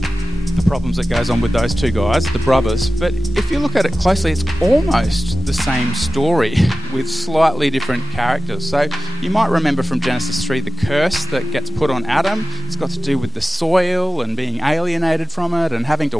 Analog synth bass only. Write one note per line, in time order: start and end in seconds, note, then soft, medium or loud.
0.00 0.25 G1 medium
0.31 1.17 D1 medium
1.15 1.64 G1 loud
1.71 2.47 D2 loud
2.54 3.58 A1 medium
3.93 4.70 D2 loud
4.76 5.31 A1 medium
5.31 5.42 F2 medium
5.46 5.55 C2 medium
6.02 6.11 D2 loud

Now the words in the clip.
the problems that goes on with those two guys, the brothers. But if you look at it closely, it's almost the same story with slightly different characters. So you might remember from Genesis 3 the curse that gets put on Adam. It's got to do with the soil and being alienated from it and having to